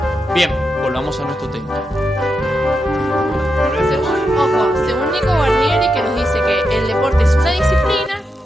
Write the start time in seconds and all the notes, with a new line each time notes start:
0.02 G1 C5
0.27 C4 D4 G4
0.49 D2 C5
0.75 C4 D4 G4
0.96 G1 G4 B4
1.22 B3 D4 G4
1.44 D2
1.68 B3 D4 G4
1.91 G1 G4 D5
2.16 C4 D4 G4
2.21 G4 B4
2.38 D2 G4 C5
2.63 C4 D4 G4
2.84 G1 D4 G4
3.10 C4 D4 D#4 G4
3.31 D2 G4 C5
3.57 C4 D4 G4
3.76 D2 F#4 A4
3.97 F#4 A4
4.03 A3 D4 E4 F#4 G4
4.26 A1 F#4 A4
4.52 A3 D4 F#4
4.72 D2 A4 C5
4.99 A3 D4 F#4
5.10 B4 D5
5.20 G#1 A4 C5
5.47 A3 D4 F#4 A4
5.69 G1 D5 F5
5.95 B3 D4 G4 G#4 C5
6.16 D2 B4 D5
6.42 B3 D4 G4
6.65 G1 G4 B4
6.90 B3 D4 G4 B4
7.11 D2 B4 D5
7.36 B3 D4 G4
7.59 C2 C5 D#5
7.83 C4 D#4 G4 B4